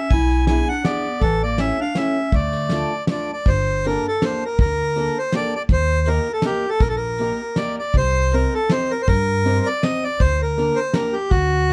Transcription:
Already playing: E5
0.10 B1 E4 G#5, kick, ride
0.31 ride
0.47 B3 D4 E4 G#4 G#5, snare, ride
0.68 D4 F#5
0.84 B3 D4 E4 G#4 D5, snare, ride
1.21 A1 E3 A4, kick, ride
1.43 A#3 D5
1.58 A3 C#4 E4 G4 E5, snare, ride
1.80 D4 F5
1.95 A3 C#4 E4 G4 E5, snare, ride
2.32 D2 A3 D5, kick, ride
2.53 ride
2.69 A3 D4 F4 A4, snare, ride
3.07 A3 D4 F4 A4 D5, snare, ride
3.33 D5
3.45 G1 C5, kick, ride
3.84 A#3 D4 G4 A4 A#4, ride
4.08 A4
4.22 A#3 D4 G4 A4 C5, snare, ride
4.46 A#4
4.58 D2 A#4, kick, ride
4.96 A#3 D4 G4 A4, ride
5.19 C5
5.32 A#3 D4 G4 A4 D5, snare, ride
5.56 D5
5.69 D#2 C5, kick, ride
6.06 A#3 D#4 G4 A#4, ride
6.33 A4
6.42 A#3 D#4 G4 A#4, snare, ride
6.70 A4
6.80 A#1 A#4, kick, ride
6.89 A4
6.96 A#4
7.18 A#3 D#4 G4 A#4, ride
7.56 A#3 D#4 G4 A#4 D5, snare, ride
7.79 D5
7.93 C2, kick, ride
7.97 C5
8.31 C4 D#4 G4 A#4 C5, ride
8.54 A4
8.69 C4 D#4 G4 C5, snare, ride
8.91 A#4
9.02 C5
9.08 G2 A#4, kick, ride
9.45 C4 D#4 G4 C5, ride
9.66 D5
9.83 C4 D#4 G4 C5 D#5, snare, ride
10.04 D5
10.20 D2 C5, kick, ride
10.42 A#4
10.57 A#3 D4 G4 A#4, ride
10.76 C5
10.93 A#3 D4 G4 A#4, snare, ride
11.13 G4
11.30 D2 F#4, kick, ride
11.69 A3, ride

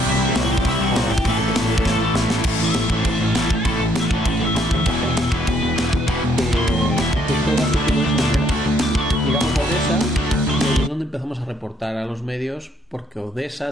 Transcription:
Already playing: C3 E3 G3 C4 E4
0.06 C2 E4 E5
0.35 C2 F#4 F#5, snare, open hi-hat
0.51 G4 G5
0.58 kick
0.65 C2 C3 G3 C4 E4 E5, kick, open hi-hat
0.80 C2 C3 G3 C4 F#4 F#5
0.94 C2 C3 E3 G3 C4, snare, open hi-hat
0.98 G3 C4 E4
1.10 G#1 G4 G5
1.18 kick
1.25 A1 A2 E3 A4, kick, open hi-hat
1.29 A3 C#4 E4 A5
1.40 A1
1.55 A1, snare, open hi-hat
1.78 kick
1.85 A1, kick, snare
1.98 A1 A3
2.02 A2 E3
2.14 A1 A2 E3, snare
2.18 A3
2.29 A1 E3 A3 C#4 E4, snare
2.33 A2 E3
2.44 A1 A2 E3 A3 C#4 E4, kick, crash
2.48 A4
2.58 A1 A2
2.62 E3 C#5 E5
2.74 A1 A2 E3, snare, crash
2.79 C#5 E5
2.90 A1 A2 E3 A3, kick
2.96 A4 C5
3.05 A1 A2 E3, kick, crash
3.10 A4 C5
3.20 A1 A2 E3
3.24 C#4 A4
3.34 A1 A2 E3 A3, snare, crash
3.38 C#4 A4
3.50 A2 E3, kick
3.55 A4
3.65 A1 A2 E3 A3 C#4, kick, crash
3.69 E4 A4
3.79 A1 A2 E3
3.94 A1 A2 E3, snare, crash
3.99 A4 F#5
4.10 A1 A2 E3 A3 A4, kick
4.15 F#5
4.25 A1 A2 E3 A4 F#5, kick, crash
4.41 A2 E3 C#5 E5
4.54 A1 A2 E3 A3, snare, crash
4.60 C#5 E5
4.71 D2 A2 E3, kick
4.75 C#5 E5
4.86 E1 E2 B2 E3 G#3 B3 E4 G#4, kick, crash
4.92 E4 C#5
5.01 E1 E2 B2
5.05 E4 C#5
5.15 E1 E2 B2, snare, crash
5.22 E4 C#5
5.31 E1 E2 B2 E3 B4, kick
5.47 E1 E2 B2, kick, crash
5.62 E1 E2 B2
5.76 E1 E2 B2 E3, snare, crash
5.93 E2 B2, kick
6.07 E1 E2 B2 E3 G#3 B3 E4, kick, crash
6.12 G#4
6.22 E1 E2 B2
6.37 E1 E2 B2, snare, crash
6.51 E1 E2 B2 E3, kick
6.57 C6
6.67 E1 E2 B2, kick, crash
6.82 E2 B2
6.90 G5
6.97 E1 E2 B2 E3 E5, snare, crash
7.12 D2 D3 A3 D4, kick
7.16 D#5
7.28 D2 D3 A3 D4, crash
7.32 F#4 A4 D5
7.42 D2 D3 A3
7.47 C5
7.57 D2 D3 A3, snare, crash
7.62 A4
7.73 D2 D3 A3 D4 E4, kick
7.88 D2 D3 A3 D4, kick, crash
8.04 D2 D3 A3
8.18 D2 D3 A3 D4, snare, crash
8.34 D3 A3, kick
8.49 D2 D3 A3 D4, kick, crash
8.53 D4 F#4 A4
8.65 D2 D3 A3
8.79 D2 D3 A3, snare, crash
8.83 D6
8.95 D2 D3 A3 D4, kick
9.01 C#6
9.10 D2 D3 A3, kick, crash
9.15 B5
9.26 D3 A3 C#6
9.40 E1 E2 B2 E3 B5, snare, crash
9.55 F#1 F#2 C#3 F#3, kick, crash
9.60 A5
9.71 D2 D3 F#3 A3 D4 F#4 D5, crash
9.76 D6
9.85 D2 D3 A3
10.00 D2 D3 A3, snare, crash
10.16 D2 D3 A3 D4, kick
10.31 D2 D3 A3, kick, crash
10.47 D2 D3 A3 F#5 D6
10.60 D2 D3 A3 D4 A5, snare, crash
10.65 C6
10.76 D3 A3, kick
10.83 D6

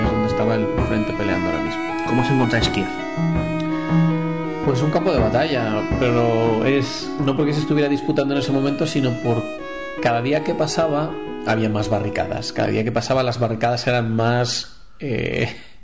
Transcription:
Already playing: C#4 D#4 G#4
0.04 G#4 B4, frame drum
0.23 frame drum
0.40 D#4 E4, frame drum
0.59 E4
0.78 D#5, frame drum
0.96 D#4
1.15 E4 E5
1.33 E4, frame drum
1.53 F#5
1.58 E5
1.66 E4 F#5
1.88 G#4 G#5
2.06 frame drum
2.25 C#4
2.43 D#4 F#5
2.61 D#4 F#4, frame drum
2.79 frame drum
2.98 E4 E5, frame drum
3.16 E3
3.35 D#5, frame drum
3.53 D#4
3.72 E4 C#5
3.89 E3, frame drum
4.10 B4
4.26 E4
4.44 F#4 A#4
4.63 B4, frame drum
4.81 C#4 C#5
4.99 D#4 D#5
5.17 F#4 E5, frame drum
5.54 C#4 E4
5.73 E4
5.91 C#4, frame drum
6.09 D#4 E4
6.27 E4, frame drum
6.46 E4, frame drum
6.64 C#4, frame drum
6.83 D#4 E4
7.01 C#4 F#4
7.20 frame drum
7.39 B3 C#4
7.57 C#4 D#4
7.76 G#4
7.94 F#4
8.31 E4 B4
8.49 D#4 D#5
8.67 B3
8.86 D#4 E5
9.04 E4
9.23 F#4 D#5
9.60 E4 C#5
9.97 D#4 B4
10.33 G#4 A#4
10.52 F#4
10.70 G#4
10.89 E4
11.08 D#4 G#4
11.26 B3
11.45 D#4 B4
11.63 E4
11.82 F#4
12.18 E4
12.56 D#4

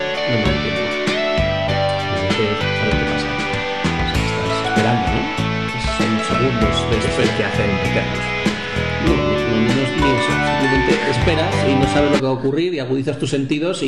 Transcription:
Already playing: D2 D3 A3 D4 F#4 A4 C#5
0.14 F#4 D5, closed hi-hat
0.45 D2 D3 A3 D4 F#4 D5, kick, closed hi-hat
0.76 A3 D4 F#4, closed hi-hat
0.91 closed hi-hat
1.07 D3 A3 D4 F#4 E5, snare, closed hi-hat
1.37 G1 G2 G3 B3 D4 G4 B4, kick, closed hi-hat
1.68 G1 G2 D3 G3 B3 D4 G4 D5, closed hi-hat
1.98 G3, closed hi-hat
2.15 snare
2.29 G3 B3 D4 G4 A4, snare, closed hi-hat
2.60 G1 G4 B4, closed hi-hat
2.76 closed hi-hat
2.90 D2 G3 B3 D4 G4, kick, high tom
3.07 snare
3.22 G3 B3 D4 G4
3.38 snare
3.52 G3 B3 D4 G4, mid tom
3.83 E2 G3 A3 B3 D4 G4, snare
3.89 C4 D4
3.95 E4 F4
3.99 G4 A4, kick
4.06 B4 C5
4.11 A1 A2 E3 A3 C#4 E4 A4 D5, kick, crash
4.45 E3, closed hi-hat
4.50 E5
4.64 F#5
4.75 E3 A3 C#4 A4, snare, closed hi-hat
5.07 A4, kick, closed hi-hat
5.36 A1 E3 A3 C#4 A4, closed hi-hat
5.68 A3 C#4 A4, closed hi-hat
5.84 E5, kick
5.99 E3 A3 C#4 A4, snare, closed hi-hat
6.19 E5
6.29 B1 A3 C#4 A4, closed hi-hat
6.34 E5
6.61 E1 E2 B2 E3 G#3 B3 E4 G#4, kick, closed hi-hat
6.91 E3, kick, closed hi-hat
7.08 kick
7.21 E3 G#3 B3 G#4, snare, closed hi-hat
7.53 E1 G#4, closed hi-hat
7.83 B1 E3 G#3 B3 G#4, closed hi-hat
8.14 E3 G#3 B3 G#4, closed hi-hat
8.45 E3 G#3 B3 G#4, snare, closed hi-hat
8.75 E1 E3 G#3 B3 G#4, closed hi-hat
9.06 D2 D3 A3 D4 F#4 A4, kick, closed hi-hat
9.36 D3, closed hi-hat
9.68 D3 A3 D4 F#4, snare, closed hi-hat
9.98 F#4 B4, kick, closed hi-hat
10.18 D5
10.29 D2 D3 A3 D4 F#4 F#5, closed hi-hat
10.47 A5
10.60 A3 D4 F#4 A5, closed hi-hat
10.76 kick
10.90 D3 A3 D4 F#4, snare, closed hi-hat
11.19 G1 G2 G3 B3 D4 G4 B4, kick, closed hi-hat
11.51 G1 G2 D3 G3 B3 D4 G4, closed hi-hat
11.82 G3, kick, closed hi-hat
11.99 kick
12.11 G3 B3 D4 G4, snare, closed hi-hat

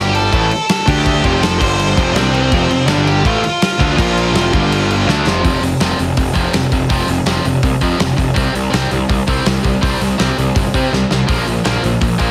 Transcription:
Already playing: G1 G2 D3 G3 G4 G5
0.15 A4 A5, crash
0.33 A1 A2 E3 A3, kick, crash
0.51 crash
0.69 A4 A5, snare, crash
0.86 D2 D3 A3 D4 G4 G5, kick, crash
1.06 kick, crash
1.22 F1 F2 C3 F3, kick, crash
1.43 A4 A5, snare, crash
1.59 G1 G2 D3 G3 C5 C6, kick, crash
1.79 crash
1.97 F1 F2 C3 F3, kick, crash
2.14 C2 C3 G3 C4 D4 D5, snare, crash
2.34 C4 C5, crash
2.52 F1 F2 C3 F3, kick, crash
2.69 F1 F2 C3, crash
2.87 G1 G2 D3 G3 D4 D5, snare, crash
3.07 G4 G5, crash
3.25 A1 A2 E3 A3 F4 F5, kick, crash
3.44 crash
3.62 snare, crash
3.80 D2 D3 A3 D4, kick, crash
3.97 A#1 A#2 F3 A#3, kick, crash
4.17 crash
4.34 F1 F2 C3 F3, snare, crash
4.53 G1 G2 D3 G3, kick, crash
4.72 crash
4.91 crash
5.07 D2 D3 A3 D4, snare
5.26 F1 F2 C3 F3, snare
5.44 F1 F2 C3 F3, kick, open hi-hat
5.61 F1 F2 C3, open hi-hat
5.80 F1 F2 C3 F3, snare, open hi-hat
5.98 F1 F2 C3, open hi-hat
6.17 F1 F2 C3, kick, open hi-hat
6.34 F1 F2 C3 F3, kick, open hi-hat
6.54 F1 F2 C3, snare, open hi-hat
6.72 F1 F2 C3, kick, open hi-hat
6.89 F1 F2 C3 F3, kick, open hi-hat
7.08 F1 F2 C3, open hi-hat
7.26 F1 F2 C3 F3, snare, open hi-hat
7.45 F1 F2 C3, open hi-hat
7.63 C2 F2 C3, kick, open hi-hat
7.81 F2 C3 F3, kick, open hi-hat
7.99 F1 F2 C3, snare, open hi-hat
8.17 F1 F2 C3, kick, open hi-hat
8.34 C2 C3 G3 C4, kick, open hi-hat
8.53 C2 C3 G3, open hi-hat
8.70 C2 C3 G3 C4, snare, open hi-hat
8.90 C2 C3 G3, open hi-hat
9.09 C2 C3 G3, kick, open hi-hat
9.27 C2 C3 G3 C4, kick, open hi-hat
9.45 C2 C3 G3, snare, open hi-hat
9.63 C2 C3 G3, kick, open hi-hat
9.81 C2 C3 G3 C4, kick, open hi-hat
10.01 C2 C3 G3, open hi-hat
10.18 C2 C3 G3 C4, snare, open hi-hat
10.38 C2 C3 G3, open hi-hat
10.55 G1 C3 G3, kick, open hi-hat
10.74 C3 G3 C4, kick, open hi-hat
10.92 C2 C3 G3, snare
11.11 C2 C3 G3, snare
11.27 A#1 A#2 F3 A#3, kick, open hi-hat
11.46 A#1 A#2 F3, open hi-hat
11.64 A#1 A#2 F3 A#3, snare, open hi-hat
11.82 A#1 A#2 F3, open hi-hat
12.01 A#1 A#2 F3, kick, open hi-hat
12.18 A#1 A#2 F3 A#3, kick, open hi-hat

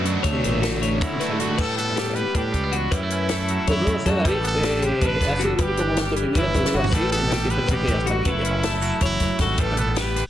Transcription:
Already playing: F#2 D3 A3 F#4 B4
0.04 F#2 B2 F#3 B3 D4, closed hi-hat
0.23 D2 D3 F#3 A3 C#5, kick, closed hi-hat
0.28 D4
0.44 A1, closed hi-hat
0.62 F#4, snare, closed hi-hat
0.82 C#5, closed hi-hat
1.01 D2 E4 F#4, kick, closed hi-hat
1.20 D3 F#3 A3 D4 B4, closed hi-hat
1.39 A2 D3 F#3 A3 D4 F#4, closed hi-hat
1.58 A2 G3 A4 B4, kick, crash
1.78 B3 A4, closed hi-hat
1.96 G3 G4, snare, closed hi-hat
2.15 B4, closed hi-hat
2.35 A2 D4 G4 B4, kick, closed hi-hat
2.52 C#2 A3, kick, closed hi-hat
2.64 B3
2.72 E2 F#4, closed hi-hat
2.78 F#4
2.91 F#2 G3 E4 B4, kick, closed hi-hat
3.03 A3
3.10 C#4, closed hi-hat
3.29 A3 A4, snare, closed hi-hat
3.48 F#3, closed hi-hat
3.67 E2 F#2 E4 C#5, kick, closed hi-hat
3.87 F#2, kick, closed hi-hat
4.06 F#2 G2 A4, kick, closed hi-hat
4.10 F#4
4.25 A1 A2 G3 A4 B4, kick, closed hi-hat
4.44 B3 A4, closed hi-hat
4.63 G3 G4, snare, closed hi-hat
4.82 D3, closed hi-hat
4.87 G4
5.02 A1 D4 B4, kick, closed hi-hat
5.06 B4
5.21 F#1 B3, kick, snare, closed hi-hat
5.39 E2 F#4, closed hi-hat
5.44 A4
5.55 G2 A4, closed hi-hat
5.59 G1 G3 G4 B4, kick
5.77 D4, closed hi-hat
5.97 G3 G4, snare, closed hi-hat
6.16 E3, closed hi-hat
6.35 G1 E2 E4 B4, kick, closed hi-hat
6.55 G1 F#2, kick, closed hi-hat
6.65 snare
6.74 G1 G2 F#4
6.84 floor tom
6.92 A1 A2 G3 A4 B4, kick, closed hi-hat
7.12 B3 A4, closed hi-hat
7.30 G3 G4, snare, closed hi-hat
7.50 D3 B4, closed hi-hat
7.67 A1 B2 B4, kick, closed hi-hat
7.73 G4
7.88 A1 A2, kick, closed hi-hat
8.07 G2 F#4, closed hi-hat
8.25 F#1 F#2 A3 B4, kick, closed hi-hat
8.29 E4
8.45 C#4, closed hi-hat
8.63 A3 A4, snare, closed hi-hat
8.82 F#3, closed hi-hat
9.00 F#1 E2 C#5, kick, closed hi-hat
9.05 E4
9.20 F#1 F#2, kick, snare, closed hi-hat
9.39 G#1 G2 F#4 A4, kick, snare, closed hi-hat
9.58 A1 A2 G3 A4 B4, kick, closed hi-hat
9.77 B3 A4, closed hi-hat
9.96 G3 G4 B4, snare, closed hi-hat
10.16 D3, snare, closed hi-hat

